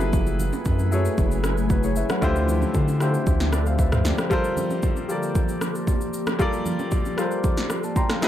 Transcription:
0.00 0.51 F#1 loud
0.00 0.71 F#3 medium
0.00 2.20 F#3 medium
0.00 2.20 A3 medium
0.00 2.20 C#4 medium
0.00 0.71 E4 medium
0.00 2.20 E4 medium
0.00 0.71 G#4 medium
0.00 0.72 A4 medium
0.00 0.72 B4 loud
0.00 2.20 B4 medium
0.00 2.20 G#5 medium
0.00 high bongo medium
0.00 low bongo medium
0.00 shaker medium
0.13 kick loud
0.13 low conga medium
0.13 shaker medium
0.27 high bongo medium
0.27 shaker medium
0.39 low conga medium
0.39 shaker loud
0.53 low bongo medium
0.53 shaker soft
0.65 1.08 F#2 medium
0.65 kick medium
0.65 high bongo medium
0.65 shaker medium
0.79 low bongo soft
0.79 shaker medium
0.91 1.75 F#3 medium
0.91 1.75 E4 medium
0.91 1.70 G#4 medium
0.91 1.71 A4 medium
0.91 1.71 C#5 medium
0.91 shaker medium
1.05 shaker medium
1.18 2.04 F#1 medium
1.18 kick loud
1.18 low conga medium
1.18 shaker medium
1.31 shaker medium
1.44 cross-stick medium
1.44 low bongo medium
1.44 shaker medium
1.58 shaker medium
1.70 1.84 F#4 medium
1.70 1.83 B4 medium
1.70 kick loud
1.70 high bongo medium
1.70 shaker medium
1.83 1.96 G#4 medium
1.83 1.96 C#5 medium
1.83 shaker medium
1.96 2.10 B4 medium
1.96 2.09 E5 medium
1.96 shaker medium
2.09 2.35 C#5 medium
2.09 2.35 F#5 medium
2.09 cross-stick loud
2.09 high bongo medium
2.09 low bongo medium
2.09 shaker medium
2.21 2.65 D2 loud
2.21 2.85 D3 loud
2.21 4.29 D3 medium
2.21 8.18 F3 medium
2.21 2.85 A3 medium
2.21 4.29 C4 medium
2.21 2.85 E4 medium
2.21 2.86 F4 medium
2.21 8.18 G4 medium
2.21 2.86 G4 loud
2.21 2.86 C5 loud
2.21 4.29 E5 medium
2.21 kick loud
2.21 low conga medium
2.21 shaker medium
2.36 high bongo medium
2.36 shaker medium
2.48 low conga medium
2.48 shaker loud
2.62 low bongo medium
2.62 shaker soft
2.74 3.17 D3 medium
2.74 kick loud
2.74 high bongo medium
2.74 shaker medium
2.88 low bongo medium
2.88 shaker medium
2.99 3.42 D3 medium
2.99 3.42 A3 medium
2.99 3.43 E4 medium
2.99 3.43 F4 medium
2.99 3.43 G4 medium
2.99 3.44 C5 medium
2.99 cross-stick medium
2.99 shaker medium
3.14 shaker medium
3.26 4.12 D2 loud
3.26 kick loud
3.26 low conga medium
3.26 shaker medium
3.40 snare medium
3.40 shaker medium
3.52 3.66 A4 medium
3.52 3.66 D5 medium
3.52 cross-stick medium
3.52 low bongo medium
3.52 shaker loud
3.66 3.79 C5 medium
3.66 3.78 F5 medium
3.66 shaker medium
3.79 3.92 B4 medium
3.79 3.92 E5 medium
3.79 kick loud
3.79 high bongo medium
3.79 shaker medium
3.92 4.05 C5 medium
3.92 4.04 F5 medium
3.92 cross-stick medium
3.92 mid tom medium
3.92 shaker medium
4.05 4.18 A4 medium
4.05 4.18 D5 medium
4.05 snare medium
4.05 shaker medium
4.18 4.44 G4 medium
4.18 4.31 C5 medium
4.18 cross-stick loud
4.18 high bongo medium
4.18 low bongo medium
4.18 shaker medium
4.30 4.93 G3 loud
4.30 8.18 A#3 medium
4.30 4.94 F4 medium
4.30 4.94 A4 loud
4.30 4.94 A#4 medium
4.30 4.95 C5 loud
4.30 kick loud
4.30 low conga medium
4.30 shaker medium
4.44 high bongo medium
4.44 shaker medium
4.57 low conga medium
4.57 shaker loud
4.70 low bongo medium
4.70 shaker soft
4.83 kick loud
4.83 high bongo medium
4.83 shaker medium
4.97 low bongo soft
4.97 shaker medium
5.08 5.92 G3 medium
5.08 5.93 F4 medium
5.08 5.93 A4 medium
5.08 5.93 A#4 medium
5.08 5.94 D5 medium
5.08 shaker medium
5.23 shaker medium
5.35 kick loud
5.35 low conga medium
5.35 shaker medium
5.49 shaker medium
5.61 cross-stick medium
5.61 low bongo medium
5.61 shaker loud
5.75 shaker medium
5.87 kick loud
5.87 high bongo medium
5.87 shaker medium
6.01 shaker medium
6.14 shaker medium
6.27 cross-stick loud
6.27 high bongo medium
6.27 low bongo medium
6.27 shaker medium
6.39 7.02 G3 loud
6.39 7.02 F4 loud
6.39 7.03 A4 loud
6.39 7.03 A#4 loud
6.39 7.04 D5 loud
6.39 kick loud
6.39 low conga medium
6.39 shaker medium
6.53 high bongo soft
6.53 shaker medium
6.66 low conga medium
6.66 shaker loud
6.79 low bongo medium
6.79 shaker soft
6.91 kick loud
6.91 high bongo medium
6.91 shaker medium
7.05 low bongo soft
7.05 shaker medium
7.17 7.60 G3 medium
7.17 7.60 F4 medium
7.17 7.60 A4 medium
7.17 7.61 A#4 medium
7.17 7.61 C5 medium
7.17 cross-stick medium
7.17 shaker medium
7.31 shaker medium
7.44 kick loud
7.44 low conga medium
7.44 shaker medium
7.57 snare medium
7.57 shaker medium
7.70 cross-stick medium
7.70 low bongo medium
7.70 shaker loud
7.84 7.96 D5 medium
7.84 7.96 A5 medium
7.84 shaker medium
7.96 8.09 G5 medium
7.96 8.09 A#5 medium
7.96 8.09 C6 medium
7.96 kick loud
7.96 high bongo medium
7.96 shaker medium
8.10 8.28 F5 medium
8.10 8.28 A#5 medium
8.10 cross-stick loud
8.10 snare medium
8.10 shaker medium
8.21 8.28 F#3 medium
8.21 8.28 A3 medium
8.21 8.28 C#4 medium
8.21 8.28 E4 medium
8.21 8.28 G#4 medium
8.21 8.28 A4 medium
8.21 8.28 B4 medium
8.21 8.28 B4 loud
8.21 8.28 D#5 medium
8.21 snare medium
8.21 shaker medium

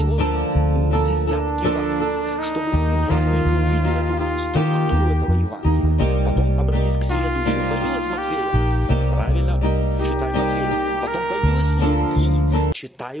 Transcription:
0.00 0.42 D2 medium
0.00 0.18 A#3 soft
0.00 0.19 D4 soft
0.00 0.19 A4 soft
0.18 0.91 D3 medium
0.18 0.90 F3 medium
0.18 0.91 A#3 medium
0.18 0.91 D4 medium
0.18 0.92 A4 medium
0.55 2.69 D2 medium
0.91 1.27 F3 medium
0.91 1.28 A#3 medium
0.91 1.28 D4 medium
0.91 1.26 A4 medium
1.27 1.63 A#3 soft
1.27 1.63 D4 soft
1.27 2.40 D4 medium
1.27 1.64 A4 soft
1.63 2.00 D3 medium
1.63 2.00 F3 medium
1.63 2.01 A#3 medium
1.63 2.01 D4 medium
1.63 1.99 A4 medium
2.00 2.75 A#3 soft
2.00 2.72 A4 soft
2.39 3.12 D#4 medium
2.72 3.03 D#2 medium
2.72 3.08 A#3 soft
2.72 3.09 D#4 soft
2.72 3.09 G4 soft
3.08 3.40 D#2 medium
3.08 3.85 D#3 medium
3.08 3.81 F3 medium
3.08 3.83 A#3 medium
3.08 3.84 D#4 medium
3.08 4.19 F4 medium
3.08 3.85 G4 medium
3.45 4.50 D#2 medium
3.82 4.18 F3 soft
3.82 4.19 A#3 soft
3.82 4.18 D#4 medium
3.82 4.16 G4 soft
4.17 4.53 A#3 soft
4.17 4.54 D#4 soft
4.17 4.58 F4 medium
4.17 4.54 G4 soft
4.54 4.90 D#3 medium
4.54 4.84 D#3 medium
4.54 4.91 F3 medium
4.54 4.91 A#3 medium
4.54 4.90 D#4 medium
4.54 4.88 G4 medium
4.54 5.28 G4 medium
4.89 5.21 D#2 medium
4.89 5.65 A#3 soft
4.89 5.64 D#4 soft
4.89 5.62 G4 soft
5.28 5.42 F2 medium
5.63 5.79 D#2 medium
5.63 5.98 A#3 soft
5.63 5.98 D#4 soft
5.63 5.99 G4 soft
5.83 5.97 D#2 medium
5.98 6.30 C2 medium
5.98 6.71 C3 medium
5.98 6.71 G3 medium
5.98 6.73 A#3 medium
5.98 6.72 D#4 medium
5.98 6.72 G4 medium
6.36 8.49 C2 medium
6.72 7.08 G3 medium
6.72 7.09 A#3 medium
6.72 7.09 D#4 medium
6.72 7.08 G4 medium
7.09 7.45 A#3 soft
7.09 7.46 D#4 soft
7.09 8.19 F4 medium
7.09 7.45 G4 soft
7.45 7.81 C3 medium
7.45 7.81 G3 medium
7.45 7.81 A#3 medium
7.45 7.82 D#4 medium
7.45 7.80 G4 medium
7.81 8.55 A#3 soft
7.81 8.53 D#4 soft
7.81 8.51 G4 soft
8.18 8.90 G4 medium
8.53 8.83 A#1 medium
8.53 8.88 A#3 soft
8.53 8.89 D#4 soft
8.53 8.89 G4 soft
8.88 9.19 C2 medium
8.88 9.62 C3 medium
8.88 9.60 G3 medium
8.88 9.62 A#3 medium
8.88 9.62 D#4 medium
8.88 9.63 G4 medium
9.27 11.40 C2 medium
9.61 9.98 G3 medium
9.61 9.98 A#3 medium
9.61 9.99 D#4 medium
9.61 9.98 G4 medium
9.99 10.33 A#3 soft
9.99 10.34 D#4 soft
9.99 10.34 G4 soft
9.99 11.09 G4 medium
10.34 10.70 C3 medium
10.34 10.71 G3 medium
10.34 10.71 A#3 medium
10.34 10.70 D#4 medium
10.34 10.68 G4 medium
10.69 11.46 A#3 soft
10.69 11.44 D#4 soft
10.69 11.43 G4 soft
11.08 11.80 A#4 loud
11.43 12.03 D2 medium
11.43 11.79 A#3 soft
11.43 11.80 D4 soft
11.79 12.72 D3 medium
11.79 12.51 F3 medium
11.79 12.51 A#3 medium
11.79 12.53 D4 medium
11.79 12.54 A4 medium
12.16 12.72 D2 medium
12.52 12.72 F3 medium
12.52 12.72 A#3 medium
12.52 12.72 D4 medium
12.52 12.72 A4 medium

